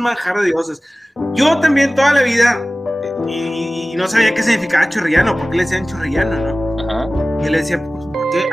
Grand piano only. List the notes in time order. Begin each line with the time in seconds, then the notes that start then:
1.16 G2 B3 D4
1.21 G4 B4
2.53 G4 B4
2.86 B4 D5
3.03 G4 B4
3.17 E3 B3 E4 G4 A#4
3.27 B4
4.15 E3 D4 E4 G#4 B4
4.25 C5
5.15 E3 C4 E4 A4
5.19 C5
6.15 A2 E4 G4 A4 C#5
7.11 D3 D4 F#4
7.16 A4 D5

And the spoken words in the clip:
manjar de dioses. Yo también toda la vida, y, y- y no sabía qué significaba chorrillano, por qué le decían chorrillano, ¿no? ajá. Y él decía, pues, ¿por qué?